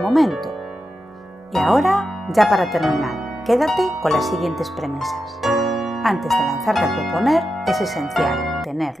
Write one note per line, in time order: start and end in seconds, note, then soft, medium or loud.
0.00 1.53 F#2 medium
0.00 1.53 A3 medium
0.00 1.53 C#4 medium
0.00 1.54 F#4 medium
0.00 0.30 B4 medium
0.00 0.31 C#5 medium
0.00 0.32 D5 medium
0.00 1.56 F#5 loud
0.31 0.72 A4 soft
0.31 0.74 C#5 medium
1.55 2.80 F#2 medium
1.55 2.80 A#3 medium
1.55 2.81 C#4 medium
1.55 2.81 F#4 medium
1.55 2.38 F#5 medium
1.55 2.41 A#5 loud
2.41 2.82 F5 medium
2.41 2.84 G#5 loud
2.83 4.10 C2 medium
2.83 4.10 A#3 medium
2.83 4.11 D#4 medium
2.83 4.11 F#4 medium
2.83 3.66 D#5 medium
2.83 3.67 F#5 loud
3.67 4.10 F#5 medium
3.67 4.13 A#5 loud
4.11 5.41 F2 medium
4.11 5.41 A3 medium
4.11 5.42 D#4 medium
4.11 5.42 F#4 medium
4.11 4.98 A5 medium
4.11 5.01 C#6 loud
5.01 5.43 A5 medium
5.01 5.45 C6 medium
5.43 6.72 A#2 medium
5.43 6.73 A#3 medium
5.43 6.73 C#4 medium
5.43 6.73 F4 medium
5.43 6.28 A#4 medium
5.43 6.32 C#5 loud
6.30 6.74 F#5 medium
6.30 6.76 A#5 loud
6.76 8.15 F#2 medium
6.76 8.15 A#3 medium
6.76 8.16 C#4 medium
6.76 8.16 F#4 medium
6.76 7.66 F5 loud
6.76 7.69 G#5 loud
7.67 8.15 D#5 medium
7.67 8.18 F#5 loud
8.16 8.64 D#2 medium
8.16 8.64 C4 medium
8.16 8.64 F#4 medium
8.16 8.64 C#5 medium
8.16 8.64 F5 loud